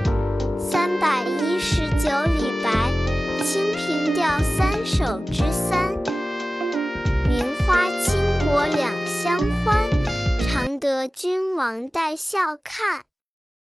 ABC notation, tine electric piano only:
X:1
M:4/4
L:1/16
Q:"Swing 16ths" 1/4=90
K:Fmix
V:1 name="Tine electric piano"
[G,DFAB]6- [G,DFAB] z6 z [G,DFAB]2 | [F,CEGAd]3 [F,CEGAc]6 z [F,CEGAe]4- [F,CEGAe] z | [B,FGcd]6- [B,FGcd] z6 z [B,FGcd]2 | [F,FG_Ae]3 [F,FGAe]4- [F,FGAe] z2 [B,FAcd]4- [B,FAcd] z |]